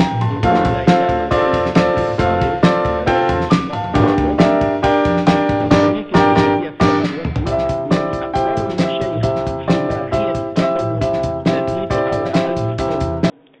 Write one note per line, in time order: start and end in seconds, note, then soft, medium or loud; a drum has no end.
0.00 0.20 G5 medium
0.00 0.20 A#5 medium
0.11 0.19 A#1 medium
0.21 0.38 G1 loud
0.21 0.63 A5 medium
0.21 0.63 C6 medium
0.21 ride medium
0.43 0.67 F1 loud
0.43 0.78 C4 medium
0.43 0.77 F4 medium
0.43 0.77 A4 medium
0.43 0.78 C5 medium
0.43 0.78 F5 medium
0.43 kick loud
0.43 ride medium
0.54 snare soft
0.65 0.82 C2 medium
0.65 kick loud
0.65 ride medium
0.87 1.21 C4 medium
0.87 1.21 F4 medium
0.87 1.22 A4 medium
0.87 1.21 C5 medium
0.87 1.22 F5 loud
0.87 snare loud
0.87 ride medium
0.98 muted upright bass stroke soft
1.09 1.26 D2 medium
1.09 kick medium
1.09 ride medium
1.31 1.65 C4 loud
1.31 1.65 F4 medium
1.31 1.36 G#4 medium
1.31 1.65 C5 medium
1.31 1.65 D5 loud
1.31 kick loud
1.31 ride medium
1.36 1.68 A4 medium
1.42 muted upright bass stroke soft
1.53 1.70 E2 medium
1.53 kick medium
1.53 ride medium
1.66 snare soft
1.75 1.84 D2 medium
1.75 2.10 C4 medium
1.75 2.10 F4 medium
1.75 2.10 A4 medium
1.75 2.10 C5 medium
1.75 2.10 D5 loud
1.75 snare loud
1.75 ride medium
1.97 2.05 F1 loud
1.97 kick medium
1.97 open hi-hat soft
1.97 ride soft
2.08 2.17 G1 medium
2.18 2.36 F1 loud
2.18 2.53 C4 medium
2.18 2.53 F4 medium
2.18 2.53 A4 medium
2.18 2.53 C5 medium
2.18 2.53 F5 medium
2.18 kick loud
2.18 hi-hat pedal medium
2.18 ride medium
2.41 2.58 C2 medium
2.41 kick loud
2.41 ride medium
2.63 2.97 C4 medium
2.63 2.97 F4 medium
2.63 2.97 A4 medium
2.63 2.97 C5 medium
2.63 2.97 D5 loud
2.63 snare loud
2.63 ride medium
2.75 muted upright bass stroke soft
2.85 3.02 D2 medium
2.85 kick medium
2.85 ride medium
3.06 3.41 C4 medium
3.06 3.41 F4 loud
3.06 3.41 A4 medium
3.06 3.41 C5 medium
3.06 3.29 G5 loud
3.06 kick loud
3.06 ride medium
3.18 muted upright bass stroke soft
3.29 3.46 E2 medium
3.29 3.50 A5 medium
3.29 3.50 C6 medium
3.29 kick medium
3.29 ride medium
3.41 snare soft
3.50 3.59 D2 medium
3.50 3.71 D6 medium
3.50 snare loud
3.50 ride medium
3.73 3.81 G1 medium
3.73 4.15 F5 medium
3.73 4.15 A5 medium
3.73 ride soft
3.84 3.92 F1 medium
3.94 4.12 G1 loud
3.94 4.56 G2 medium
3.94 4.28 D4 medium
3.94 4.28 G4 medium
3.94 4.29 A#4 medium
3.94 4.29 D5 medium
3.94 4.29 G5 medium
3.94 kick loud
3.94 ride medium
4.07 snare soft
4.18 4.34 D2 medium
4.18 kick loud
4.18 ride medium
4.38 4.56 D2 loud
4.38 4.73 D4 loud
4.38 4.73 G4 medium
4.38 4.44 A4 medium
4.38 4.73 D5 medium
4.38 4.73 E5 loud
4.38 snare loud
4.38 ride medium
4.44 4.76 A#4 medium
4.61 4.78 G2 medium
4.61 kick medium
4.61 ride medium
4.82 5.17 D4 medium
4.82 5.17 G4 medium
4.82 5.17 A#4 medium
4.82 5.17 D5 medium
4.82 5.17 G5 loud
4.82 kick loud
4.82 ride medium
4.94 muted upright bass stroke soft
5.05 5.22 F2 medium
5.05 kick medium
5.05 ride medium
5.17 snare soft
5.27 5.36 E2 medium
5.27 5.61 D4 medium
5.27 5.61 G4 medium
5.27 5.61 A#4 medium
5.27 5.61 D5 medium
5.27 5.61 G5 loud
5.27 snare loud
5.27 ride medium
5.49 5.57 G1 loud
5.49 kick medium
5.49 ride medium
5.60 5.68 F1 loud
5.70 5.86 G1 loud
5.70 5.86 G2 loud
5.70 5.86 D4 medium
5.70 5.86 G4 loud
5.70 5.86 A#4 medium
5.70 5.86 D5 loud
5.70 5.86 G5 loud
5.70 kick loud
5.70 snare loud
5.70 crash medium
6.14 6.30 G1 loud
6.14 6.29 D4 loud
6.14 6.29 G4 loud
6.14 6.29 A#4 loud
6.14 6.30 D5 loud
6.14 kick loud
6.14 snare loud
6.20 6.33 G5 loud
6.35 6.52 G1 loud
6.35 6.51 D4 loud
6.35 6.51 G4 loud
6.35 6.51 A#4 loud
6.35 6.51 D5 loud
6.35 kick loud
6.35 snare loud
6.41 6.54 G5 medium
6.80 6.96 G1 loud
6.80 6.95 D4 loud
6.80 6.95 G4 medium
6.80 6.95 A#4 medium
6.80 6.96 D5 loud
6.80 kick loud
6.80 snare loud
6.80 crash medium
7.04 snare medium
7.25 mid tom medium
7.36 floor tom loud
7.46 7.64 C2 medium
7.46 8.09 C3 medium
7.46 7.81 E4 medium
7.46 7.81 G4 medium
7.46 7.81 C5 medium
7.46 7.52 D5 medium
7.46 kick loud
7.46 closed hi-hat medium
7.52 7.84 E5 medium
7.58 snare soft
7.69 7.86 E2 medium
7.69 kick medium
7.69 closed hi-hat medium
7.91 8.08 C3 medium
7.91 7.96 D4 medium
7.91 8.25 G4 medium
7.91 8.25 C5 medium
7.91 8.25 D5 medium
7.91 snare medium
7.91 closed hi-hat medium
7.95 8.28 E4 medium
8.13 8.30 C2 medium
8.13 kick medium
8.13 closed hi-hat medium
8.34 8.53 C3 medium
8.34 8.69 E4 medium
8.34 8.69 G4 medium
8.34 8.69 C5 medium
8.34 8.69 G5 medium
8.34 kick medium
8.34 closed hi-hat medium
8.57 8.83 G1 medium
8.57 kick medium
8.57 closed hi-hat medium
8.69 snare soft
8.78 9.13 E4 medium
8.78 9.13 G4 medium
8.78 9.13 C5 medium
8.78 8.84 D#5 medium
8.78 snare medium
8.78 closed hi-hat medium
8.84 9.16 E5 medium
9.01 9.10 C2 medium
9.01 kick medium
9.01 closed hi-hat medium
9.13 9.21 A#1 medium
9.22 9.41 C2 medium
9.22 9.86 C3 medium
9.22 9.58 E4 medium
9.22 9.58 G4 medium
9.22 9.58 C5 medium
9.22 9.58 E5 medium
9.22 kick loud
9.22 closed hi-hat medium
9.35 snare soft
9.47 9.63 E2 medium
9.47 kick medium
9.47 closed hi-hat medium
9.67 9.85 C3 medium
9.67 10.02 E4 medium
9.67 10.03 G4 medium
9.67 10.03 C5 medium
9.67 10.03 D5 medium
9.67 snare medium
9.67 closed hi-hat medium
9.90 10.07 G1 medium
9.90 kick medium
9.90 closed hi-hat soft
10.11 10.30 C3 medium
10.11 10.47 E4 medium
10.11 10.47 G4 medium
10.11 10.47 C5 medium
10.11 10.47 E5 medium
10.11 kick loud
10.11 closed hi-hat medium
10.35 10.60 G1 medium
10.35 kick medium
10.35 closed hi-hat medium
10.56 10.91 E4 medium
10.56 10.91 G4 medium
10.56 10.91 C5 medium
10.56 10.62 D#5 medium
10.56 snare medium
10.56 closed hi-hat medium
10.62 10.94 E5 medium
10.79 10.87 A1 medium
10.79 closed hi-hat soft
10.90 10.99 A#1 medium
11.01 11.18 C2 loud
11.01 11.64 C3 medium
11.01 11.36 E4 medium
11.01 11.36 G4 medium
11.01 11.36 C5 medium
11.01 11.36 E5 medium
11.01 kick loud
11.01 closed hi-hat medium
11.13 snare soft
11.23 11.41 E2 medium
11.23 kick medium
11.23 closed hi-hat medium
11.45 11.62 C3 loud
11.45 11.80 E4 medium
11.45 11.81 G4 medium
11.45 11.81 C5 medium
11.45 11.81 E5 medium
11.45 snare medium
11.45 closed hi-hat medium
11.67 11.84 G1 medium
11.67 kick medium
11.67 closed hi-hat medium
11.90 12.07 C3 medium
11.90 12.24 E4 medium
11.90 12.25 G4 medium
11.90 12.24 C5 medium
11.90 12.25 D5 medium
11.90 kick loud
11.90 closed hi-hat medium
12.12 12.38 G1 medium
12.12 kick medium
12.12 closed hi-hat medium
12.25 snare soft
12.33 12.68 E4 medium
12.33 12.68 G4 medium
12.33 12.69 C5 medium
12.33 12.69 E5 medium
12.33 snare medium
12.33 closed hi-hat medium
12.56 12.65 A1 medium
12.56 kick medium
12.56 closed hi-hat medium
12.68 12.76 A#1 medium
12.78 12.95 C2 loud
12.78 13.30 C3 medium
12.78 13.13 E4 medium
12.78 13.13 G4 medium
12.78 13.13 C5 medium
12.78 13.13 E5 medium
12.78 kick loud
12.78 closed hi-hat medium
12.90 snare soft
13.00 13.18 E2 medium
13.00 kick medium
13.00 closed hi-hat medium
13.23 13.30 C3 medium
13.23 13.30 E4 medium
13.23 13.30 G4 medium
13.23 13.30 C5 medium
13.23 13.30 E5 medium
13.23 snare loud
13.23 closed hi-hat medium